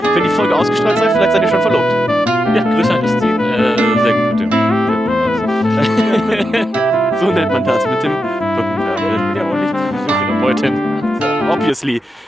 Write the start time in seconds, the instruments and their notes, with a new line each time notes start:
0.02 nylon-string guitar E2, mandolin D4, flugelhorn G#4
0.19 nylon-string guitar E3 G#3 D4, flugelhorn A4
0.39 nylon-string guitar E3 G#3 D4, flugelhorn B4
0.58 nylon-string guitar B2, flugelhorn G#4
0.77 nylon-string guitar E3 G#3 D4
0.90 mandolin F4
0.95 nylon-string guitar E3 G#3 D4, mandolin E4, flugelhorn A4
1.14 nylon-string guitar E2, flugelhorn B4
1.34 nylon-string guitar E3 G#3 D4
1.43 flugelhorn A4
1.51 nylon-string guitar E3 G#3 D4, flugelhorn B4
1.69 nylon-string guitar B2, flugelhorn B4
1.88 nylon-string guitar E3 G#3 D4
2.07 nylon-string guitar E3 G#3 D4, flugelhorn D5
2.25 nylon-string guitar B2, flugelhorn F4, mandolin F4
2.45 nylon-string guitar A3 B3 D4, flugelhorn G4
2.64 nylon-string guitar A3 B3 D4, flugelhorn A4
2.83 nylon-string guitar B2, flugelhorn C5
3.02 nylon-string guitar A3 B3 D4, flugelhorn B4
3.21 nylon-string guitar A3 B3 D4, flugelhorn A4
3.39 nylon-string guitar B2, flugelhorn B4
3.57 nylon-string guitar A3 B3 D4, flugelhorn A4
3.75 nylon-string guitar A3 B3 D4, mandolin D4, flugelhorn A4
3.94 nylon-string guitar B2, flugelhorn D5
4.13 nylon-string guitar A3 B3 D4
4.31 nylon-string guitar A3 B3 D4
4.49 nylon-string guitar A2, mandolin C4, flugelhorn E4
4.68 nylon-string guitar A3 C4 E4
4.72 flugelhorn G4
4.87 nylon-string guitar A3 C4 E4, flugelhorn A4
5.06 nylon-string guitar E2, flugelhorn C5
5.24 nylon-string guitar A3 C4 E4, flugelhorn B4
5.38 flugelhorn A4
5.42 nylon-string guitar A3 C4 E4
5.48 flugelhorn G4
5.61 nylon-string guitar A2, flugelhorn A4
5.81 nylon-string guitar A3 C4 E4
5.98 nylon-string guitar A3 C4 E4, mandolin C4
6.17 nylon-string guitar E2
6.38 nylon-string guitar A3 C4 E4
6.55 nylon-string guitar A3 C4 E4, flugelhorn E4
6.73 nylon-string guitar C3, mandolin E4, flugelhorn G4
6.92 nylon-string guitar G3 C4 E4, flugelhorn F4
7.11 nylon-string guitar G3 C4 E4, flugelhorn G4
7.29 nylon-string guitar G2, flugelhorn A4
7.49 nylon-string guitar G3 C4 E4, flugelhorn B4
7.66 nylon-string guitar G3 C4 E4, flugelhorn C5
7.85 nylon-string guitar C3, flugelhorn A4
8.04 nylon-string guitar G3 C4 E4, flugelhorn G4
8.23 nylon-string guitar G3 C4 E4, flugelhorn F4
8.40 nylon-string guitar G2, flugelhorn E4
8.60 nylon-string guitar G3 C4 E4
8.77 nylon-string guitar G3 C4 E4, flugelhorn G4
8.96 nylon-string guitar G2, mandolin C4, flugelhorn E4
9.17 nylon-string guitar G3 C4 D4, flugelhorn F4
9.35 nylon-string guitar G3 C4 D4, flugelhorn E4
9.52 nylon-string guitar D3, flugelhorn D4
9.72 nylon-string guitar G3 C4 D4, flugelhorn C4
9.89 nylon-string guitar G3 C4 D4, flugelhorn B3
10.08 nylon-string guitar G2, flugelhorn D4, mandolin D4
10.28 nylon-string guitar G3 A3 B3, flugelhorn E4
10.46 nylon-string guitar G3 A3 B3, flugelhorn F4
10.58 flugelhorn A4
10.63 nylon-string guitar D3, flugelhorn G4
10.84 nylon-string guitar G3 A3 B3
11.02 nylon-string guitar G3 A3 B3, flugelhorn F4
11.19 nylon-string guitar D3, mandolin F4, flugelhorn A4
11.39 nylon-string guitar A3 D4 F4, flugelhorn G4
11.57 nylon-string guitar A3 D4 F4, flugelhorn A4